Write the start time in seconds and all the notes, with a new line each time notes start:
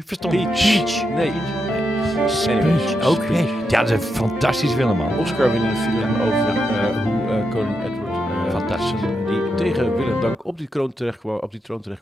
0.21 D2 A3 F4 F5
0.45 A2 C4
0.70 A#3 F4 A4 D5
0.95 A3
1.20 C#2 G3 E4 G5
1.33 F3
1.43 C#3 G3
1.68 A3 G4 A4 E5
1.92 G4
2.16 D2 D4 F5
2.40 A3 A4 D5
2.65 G2 A#3 D5
2.77 C4
2.89 A#3 G4 D5
3.13 A2 A3 E4 D5
3.39 E4 A4
3.62 A2 A#3 C#5
3.76 D4
3.87 C#4 E4 A4
4.00 A#3
4.12 D2 A3 F4 F5
4.36 A2 C4
4.61 A#3 D4 F4 A4
4.86 A3 D4
5.10 C#2 G3 E4 G5
5.23 F3
5.35 C#3 G3
5.59 A3 E4 G4 A4
5.84 E4
6.06 A#1 A#3 D4 G5
6.31 A#2 D4
6.56 C4 D4 G4
6.69 A#3
6.81 G3 D4
7.05 C2 A3 C4 F5
7.32 F4 A4
7.55 C2 C4 E5
7.68 D4
7.80 E4 G4
8.05 F2 F3 F4 A4
8.30 C4
8.54 A3 C4 D4 A4
8.67 E4
8.79 C3 F4
9.03 G2 G3 E4 A#4
9.26 E4 G4 A#4
9.51 F2 F3 G3
9.64 A3
9.75 A#3 F4 C5
9.99 C2 E3 C4 C5
10.24 G3